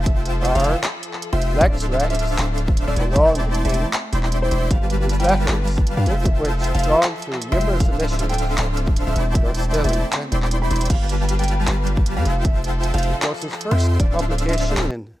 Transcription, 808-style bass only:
0.00 0.53 F1 loud
0.55 0.75 F1 loud
1.33 1.62 F1 loud
1.61 2.37 D1 loud
2.38 2.85 D1 medium
2.87 2.95 D1 medium
2.96 3.63 E1 loud
3.65 3.84 E1 loud
4.13 4.50 E1 loud
4.51 4.69 E1 loud
4.71 5.46 G1 loud
5.48 5.95 G1 loud
5.97 6.08 G2 loud
6.06 6.72 F1 loud
6.75 6.94 F1 loud
7.52 7.82 F1 loud
7.80 8.56 D1 loud
8.58 9.05 D1 medium
9.07 9.14 D1 loud
9.16 9.82 E1 loud
9.84 10.04 E1 loud
10.32 10.69 E1 medium
10.71 10.88 E1 loud
10.90 11.66 G1 loud
11.67 12.18 G1 loud
12.16 12.24 G2 medium
12.25 12.92 F1 loud
12.94 13.13 F1 loud
13.71 13.98 F2 loud
14.00 14.75 D1 loud
14.77 14.91 D1 loud

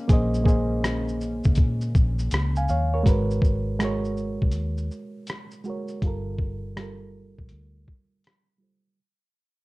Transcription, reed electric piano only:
0.08 0.43 A#3 medium
0.08 0.45 G#4 medium
0.08 0.46 C5 medium
0.13 0.47 D#5 loud
0.44 1.87 A#3 medium
0.44 1.88 G#4 medium
0.44 1.89 C5 medium
0.49 1.90 D#5 medium
2.57 2.68 F5 medium
2.57 2.69 G#5 medium
2.70 2.93 C#5 medium
2.70 2.92 F5 medium
2.94 3.06 A#4 medium
2.94 3.28 C#5 medium
3.03 3.75 G#3 medium
3.03 3.76 F#4 medium
3.03 3.77 A#4 medium
3.09 3.78 B4 medium
3.79 5.21 G#3 medium
3.79 5.22 F#4 medium
3.79 5.23 A#4 medium
3.85 5.24 C#5 loud
5.64 6.00 G#3 medium
5.64 6.01 F#4 medium
5.64 6.02 A#4 medium
5.70 6.03 C#5 medium
6.02 6.73 G3 medium
6.02 6.74 F4 medium
6.02 6.75 A4 medium
6.07 6.76 A#4 medium
6.76 8.18 G3 medium
6.76 8.19 F4 medium
6.80 8.20 A4 medium
6.80 8.21 A#4 medium
8.58 8.95 G3 medium
8.58 8.96 F4 medium
8.58 8.97 A4 medium
8.63 8.98 C5 medium

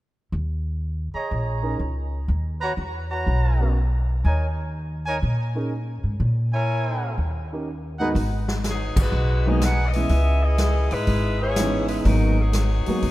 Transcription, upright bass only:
0.32 1.10 D#2 medium
1.14 muted upright bass stroke soft
1.31 1.77 A#1 medium
1.79 2.25 C#2 medium
2.28 2.74 D#2 medium
2.77 3.23 E2 medium
3.27 4.21 B1 medium
4.25 5.18 D#2 medium
5.22 6.00 A#2 medium
6.03 6.19 G#2 soft
6.20 7.14 A#2 medium
7.18 8.11 D#2 medium
8.15 8.92 G#1 medium
8.97 9.12 G1 medium
9.12 10.06 B1 medium
10.10 10.87 C#2 medium
10.92 11.07 G#2 medium
11.07 12.01 G#1 medium
12.05 12.83 G#1 medium
12.88 muted upright bass stroke soft
13.02 13.11 D#2 medium

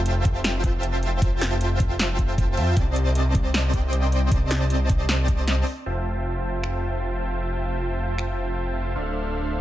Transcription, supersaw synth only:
0.00 0.62 F4 loud
0.00 0.62 C5 medium
0.00 0.62 E5 loud
0.00 0.62 G5 medium
0.00 0.62 A5 loud
0.64 1.20 F4 loud
0.64 1.20 C5 medium
0.64 1.20 E5 medium
0.64 1.20 G5 medium
0.64 1.20 A5 loud
1.22 2.55 F4 loud
1.22 2.55 C5 medium
1.22 2.55 E5 medium
1.22 2.55 G5 medium
1.22 2.55 A5 loud
2.57 2.74 F4 medium
2.57 2.74 C5 medium
2.57 2.74 E5 medium
2.57 2.74 G5 medium
2.57 2.74 A5 loud
2.77 3.71 C4 loud
2.77 3.71 D5 loud
2.77 3.71 D#5 medium
2.77 3.71 A5 loud
3.73 4.29 C4 medium
3.73 4.29 C5 medium
3.73 4.29 D5 medium
3.73 4.29 D#5 medium
3.73 4.29 G5 loud
4.31 5.65 C4 loud
4.31 5.65 C5 medium
4.31 5.65 D5 medium
4.31 5.65 D#5 medium
4.31 5.65 A5 loud
5.86 8.94 F4 medium
5.86 8.94 C5 medium
5.86 8.94 E5 medium
5.86 8.94 G5 medium
5.86 8.94 A5 medium
8.96 9.61 D4 medium
8.96 9.61 A4 medium
8.96 9.61 C5 medium
8.96 9.61 E5 medium
8.96 9.61 F5 medium

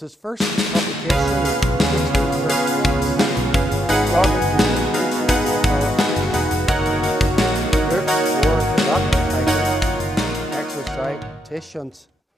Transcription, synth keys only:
1.10 2.11 C#3 medium
1.10 1.33 C#4 loud
1.10 1.33 G#4 loud
1.10 1.33 B4 loud
1.10 1.33 F5 loud
1.44 1.68 C#4 medium
1.44 1.68 G#4 medium
1.44 1.68 B4 medium
1.44 1.68 F5 loud
1.79 2.03 C#4 medium
1.79 2.03 G#4 medium
1.79 2.03 B4 medium
1.79 2.03 F5 medium
2.14 2.38 C#4 medium
2.14 2.38 G#4 medium
2.14 2.38 B4 medium
2.14 2.38 F5 medium
2.49 2.72 C#4 loud
2.49 2.73 G#4 loud
2.49 2.73 B4 medium
2.49 2.73 F5 loud
2.84 3.07 C#4 medium
2.84 3.08 G#4 medium
2.84 3.08 B4 medium
2.84 3.08 F5 medium
3.19 3.42 C#4 medium
3.19 3.42 G#4 medium
3.19 3.43 B4 medium
3.19 3.43 F5 medium
3.54 3.77 C#4 medium
3.54 3.77 G#4 medium
3.54 3.77 B4 medium
3.54 3.78 F5 medium
3.89 4.90 G#2 medium
3.89 4.12 D#4 loud
3.89 4.12 G#4 loud
3.89 4.12 B4 loud
3.89 4.13 F#5 loud
4.24 4.47 D#4 medium
4.24 4.47 G#4 medium
4.24 4.47 B4 medium
4.24 4.47 G#5 medium
4.59 4.82 D#4 medium
4.59 4.82 G#4 medium
4.59 4.82 B4 medium
4.59 4.82 F#5 medium
4.93 5.17 D#4 medium
4.93 5.17 G#4 medium
4.93 5.17 B4 medium
4.93 5.17 F5 medium
5.28 5.52 D#4 loud
5.28 5.52 G#4 loud
5.28 5.52 B4 loud
5.28 5.52 F#5 loud
5.63 5.87 D#4 medium
5.63 5.87 G#4 medium
5.63 5.87 B4 medium
5.63 5.87 F#5 loud
5.98 6.21 D#4 medium
5.98 6.22 G#4 medium
5.98 6.22 B4 medium
5.98 6.22 F#5 medium
6.33 6.56 D#4 medium
6.33 6.56 G#4 medium
6.33 6.57 B4 medium
6.33 6.57 F#5 medium
6.68 6.91 D#4 loud
6.68 6.91 A#4 loud
6.68 6.92 C#5 loud
6.68 6.92 F#5 loud
7.03 7.26 D#4 medium
7.03 7.26 A#4 medium
7.03 7.26 C#5 medium
7.03 7.27 F#5 medium
7.38 7.61 D#4 medium
7.38 7.61 A#4 medium
7.38 7.61 C#5 medium
7.38 7.61 F#5 medium
7.72 7.96 D#4 medium
7.72 7.96 A#4 medium
7.72 7.96 C#5 medium
7.72 7.96 F#5 loud
8.07 8.31 D#4 loud
8.07 8.31 A#4 loud
8.07 8.31 C#5 medium
8.07 8.31 F#5 loud
8.42 8.66 D#4 medium
8.42 8.66 A#4 medium
8.42 8.66 C#5 medium
8.42 8.66 F#5 loud
8.77 9.00 D#4 medium
8.77 9.01 A#4 medium
8.77 9.01 C#5 medium
8.77 9.01 F#5 medium
9.12 9.35 D#4 medium
9.12 9.35 A#4 medium
9.12 9.36 C#5 medium
9.12 9.36 F#5 medium
9.47 9.70 D#4 loud
9.47 9.70 A#4 loud
9.47 9.71 C#5 loud
9.47 9.71 F#5 loud
9.82 10.05 D#4 medium
9.82 10.05 A#4 medium
9.82 10.05 C#5 medium
9.82 10.06 F#5 medium
10.17 10.40 D#4 medium
10.17 10.40 A#4 medium
10.17 10.40 C#5 medium
10.17 10.40 F#5 medium
10.51 10.75 D#4 medium
10.51 10.75 A#4 medium
10.51 10.75 C#5 medium
10.51 10.75 F#5 medium
10.86 11.10 D#4 loud
10.86 11.10 A#4 medium
10.86 11.10 C#5 medium
10.86 11.10 F#5 loud
11.21 11.44 D#4 medium
11.21 11.45 A#4 medium
11.21 11.45 C#5 medium
11.21 11.45 F#5 medium
11.56 11.79 D#4 medium
11.56 11.80 A#4 medium
11.56 11.80 C#5 medium
11.56 11.80 F#5 medium
11.91 12.14 D#4 medium
11.91 12.14 A#4 medium
11.91 12.15 C#5 medium
11.91 12.15 F#5 medium

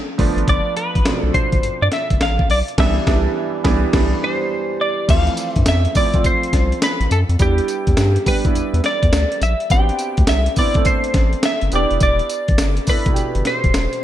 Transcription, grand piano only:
0.00 0.18 F3 medium
0.00 0.19 A3 medium
0.00 0.21 C4 medium
0.00 0.20 E4 medium
0.18 0.91 F3 loud
0.18 0.91 A3 medium
0.18 0.92 B3 medium
0.18 0.92 D4 loud
1.06 1.91 B2 medium
1.06 1.90 F3 medium
1.06 1.91 A3 medium
1.06 1.14 C4 medium
1.13 1.94 D4 medium
2.78 2.99 E3 loud
2.78 2.99 G3 loud
2.78 2.99 B3 loud
2.78 3.00 D4 loud
3.07 3.28 E3 loud
3.07 3.28 G3 loud
3.07 3.28 B3 loud
3.07 3.29 D4 loud
3.64 3.85 E3 loud
3.64 3.86 G3 loud
3.64 3.86 B3 loud
3.64 3.86 D4 loud
3.93 4.14 E3 medium
3.93 4.15 G3 loud
3.93 4.15 B3 loud
3.93 4.15 D4 loud
5.08 5.74 E3 medium
5.08 5.73 F3 medium
5.08 5.73 A3 medium
5.08 5.74 C4 medium
5.95 6.09 F3 medium
5.95 6.09 A3 medium
5.95 6.09 C4 medium
5.95 6.10 E4 medium
6.13 6.97 F3 medium
6.13 6.98 A3 medium
6.13 6.98 C4 medium
6.13 6.98 F4 medium
7.39 8.04 G3 medium
7.39 8.05 B3 medium
7.39 8.05 D4 medium
7.39 8.05 E4 medium
8.26 8.40 G3 medium
8.26 8.40 B3 medium
8.26 8.40 D4 medium
8.26 8.40 G4 medium
8.45 9.28 G3 medium
8.45 9.29 B3 medium
8.45 9.29 D4 medium
8.45 9.29 E4 medium
9.70 10.35 B3 medium
9.70 10.35 C4 medium
9.70 10.36 D4 medium
9.70 9.79 F#4 medium
9.78 10.39 G4 medium
10.57 10.71 B3 medium
10.57 10.71 C4 medium
10.57 10.71 D4 medium
10.57 10.71 E4 medium
10.75 11.59 A3 medium
10.75 11.59 C4 medium
10.75 11.60 D4 medium
10.75 11.60 A4 medium
11.73 12.67 B3 medium
11.73 12.67 D4 medium
11.73 12.67 E4 medium
11.73 12.67 G4 medium
12.88 13.01 B3 medium
12.88 13.02 D4 medium
12.88 13.02 E4 medium
12.88 13.02 A4 medium
13.06 13.90 B2 medium
13.06 13.90 D4 medium
13.06 13.90 E4 medium
13.06 13.12 F#4 medium
13.14 13.94 G4 medium

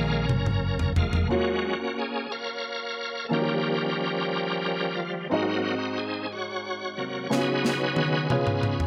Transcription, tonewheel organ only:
0.00 0.25 G#3 medium
0.00 0.26 A#3 medium
0.00 0.92 C#4 medium
0.00 0.93 A#4 loud
0.00 0.26 F5 medium
0.97 1.27 G#3 soft
0.97 1.27 A#3 soft
0.97 1.12 F4 medium
0.97 1.28 F5 medium
1.31 1.75 F#3 medium
1.31 1.75 G#3 soft
1.31 2.27 A#3 medium
1.31 2.27 C#4 medium
1.31 1.99 F#4 medium
1.99 2.32 G#4 loud
2.32 3.27 A#4 medium
2.32 3.27 C#5 loud
2.32 3.27 F5 medium
3.25 3.31 A4 medium
3.32 5.27 F3 medium
3.32 5.28 G3 medium
3.32 4.95 C#4 medium
3.32 4.94 G4 medium
3.32 5.03 A#4 loud
4.97 5.12 F4 medium
5.31 5.75 F#3 medium
5.31 5.75 A#3 medium
5.31 6.27 C4 medium
5.31 6.27 D#4 medium
5.31 5.99 F#4 loud
5.98 6.32 G#4 medium
6.32 7.27 F#4 medium
6.32 7.34 C#5 loud
6.97 7.27 C3 medium
6.97 7.27 F#3 medium
6.97 7.27 A#3 soft
7.32 8.27 F#3 medium
7.32 8.28 B3 medium
7.32 8.86 C#4 medium
7.32 8.28 D#4 medium
7.32 8.86 G#4 medium
7.32 8.86 B4 loud
8.30 8.75 B3 soft
8.30 8.75 D#4 medium
8.30 8.74 F4 medium

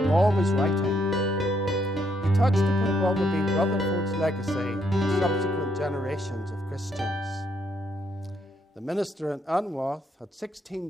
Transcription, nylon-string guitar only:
0.00 0.57 D4 medium
0.04 2.22 G2 medium
0.30 0.83 G3 soft
0.58 1.95 D4 medium
0.84 2.52 G3 medium
1.13 1.39 B4 medium
1.40 1.66 B4 medium
1.68 3.46 B4 medium
1.97 2.84 D4 medium
2.23 4.80 G2 medium
2.54 3.15 G3 medium
2.86 4.47 D4 medium
3.16 4.91 G3 medium
3.48 3.79 B4 medium
3.80 4.12 B4 medium
4.14 4.74 B4 medium
4.48 4.74 D4 medium
4.81 8.31 G2 medium
4.92 8.42 G3 medium
5.01 8.51 D4 medium
5.11 6.92 F#4 medium
5.22 6.99 B4 soft
6.92 10.32 D5 medium
6.99 10.38 G5 medium

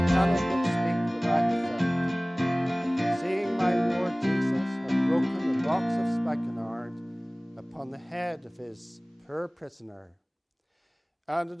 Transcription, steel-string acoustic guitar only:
0.07 0.36 F2 loud
0.07 0.36 C3 medium
0.07 0.33 F3 medium
0.07 0.35 A3 loud
0.07 0.36 C4 loud
0.07 0.37 F4 loud
0.35 0.50 F3 medium
0.35 0.50 A3 medium
0.35 0.50 C4 medium
0.35 0.49 F4 medium
0.50 0.64 F3 soft
0.50 0.65 A3 medium
0.50 0.65 C4 medium
0.50 0.65 F4 medium
0.64 1.07 A#2 medium
0.64 1.07 F3 medium
0.64 1.08 A#3 medium
0.64 1.08 D4 medium
0.64 1.06 F4 medium
1.07 1.22 A#3 soft
1.07 1.22 D4 soft
1.07 1.22 F4 medium
1.22 1.50 A#2 medium
1.22 1.48 F3 medium
1.22 1.49 A#3 medium
1.22 1.50 D4 medium
1.22 1.51 F4 medium
1.49 1.64 F3 medium
1.49 1.65 A#3 medium
1.49 1.64 D4 medium
1.49 1.62 F4 medium
1.64 1.80 A#3 soft
1.64 1.80 D4 soft
1.64 1.79 F4 medium
1.78 2.08 F2 medium
1.78 2.08 C3 medium
1.78 2.07 F3 medium
1.78 2.08 A3 medium
1.78 2.09 C4 medium
1.78 2.09 F4 medium
2.08 2.37 F3 medium
2.08 2.38 A3 medium
2.08 2.38 C4 medium
2.08 2.39 F4 medium
2.37 2.67 F2 medium
2.37 2.68 C3 medium
2.37 2.65 F3 medium
2.37 2.67 A3 medium
2.37 2.68 C4 medium
2.37 2.69 F4 medium
2.66 2.82 F3 medium
2.66 2.83 A3 soft
2.66 2.82 C4 medium
2.66 2.80 F4 medium
2.82 2.97 F3 soft
2.82 2.98 A3 soft
2.82 2.98 C4 soft
2.82 2.97 F4 soft
2.97 3.13 A#2 medium
2.97 3.13 F3 medium
2.97 3.13 A#3 medium
2.97 3.13 D4 medium
2.97 3.11 F4 medium
3.12 3.45 A#3 soft
3.12 3.42 F4 soft
3.43 3.59 A#3 soft
3.43 3.59 D4 soft
3.43 3.59 F4 soft
3.59 3.91 A#2 medium
3.59 3.89 F3 medium
3.59 3.90 A#3 medium
3.59 3.92 D4 medium
3.59 3.92 F4 medium
3.90 4.07 F3 medium
3.90 4.07 A#3 medium
3.90 4.06 D4 medium
3.90 4.05 F4 medium
4.06 4.23 A#3 soft
4.06 4.23 D4 soft
4.06 4.23 F4 soft
4.22 4.55 C3 medium
4.22 4.53 G3 medium
4.22 4.55 C4 medium
4.22 4.56 E4 medium
4.22 4.57 G4 medium
4.55 4.88 G3 soft
4.55 4.89 C4 soft
4.55 4.89 E4 soft
4.55 4.89 G4 soft
4.88 5.23 C3 medium
4.88 5.21 G3 medium
4.88 5.23 C4 medium
4.88 5.24 E4 medium
4.88 5.24 G4 medium
5.22 5.41 G3 soft
5.22 5.41 C4 soft
5.22 5.40 E4 soft
5.22 5.38 G4 medium
5.39 5.60 C4 soft
5.39 5.59 E4 soft
5.39 5.58 G4 soft
5.54 9.18 A#2 medium
5.59 9.24 F3 medium
5.63 9.28 A#3 medium
5.68 9.33 D4 medium
5.68 9.37 F4 medium

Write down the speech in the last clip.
cannot but speak what I have felt. Seeing my Lord Jesus hath broken a box of spikenard upon the head of his poor prisoner, and it